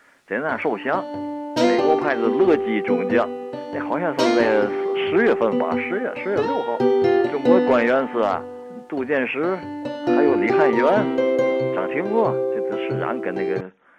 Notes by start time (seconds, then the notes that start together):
0.49 G2 D4
0.94 D4
1.14 G2
1.56 B3 F4 A#4
1.78 G2 D4 G4
2.01 G4
2.24 B3
2.44 G2
2.88 B3
3.10 G2 B3
3.53 D4
3.73 G2
4.18 B3 F4 A#4
4.40 G2 D4 G4
4.62 G4
5.07 G2
5.52 B3
5.71 G2 B3
6.16 D4
6.36 G2 A#4
6.80 B3 G4
7.02 G2 F4
7.24 D4
7.45 B3
7.68 G2
8.31 G2
8.97 G2
9.43 D4
9.62 G2
9.85 D4
10.07 B3 F4
10.28 G2
10.50 G4
10.73 B3 A#4
10.96 C3 C4 E4 G4
11.18 C5
11.38 G4 C5
11.60 C3
12.05 G4
12.25 C3
12.72 E4
12.90 C3
13.36 G4
13.56 C3 G4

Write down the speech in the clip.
在那受降，美国派的乐基中将，那好像是在十月份吧，十月十月六号，中国官员是，杜建时，还有李汉元，呃，张廷鄂，这这市长跟那个。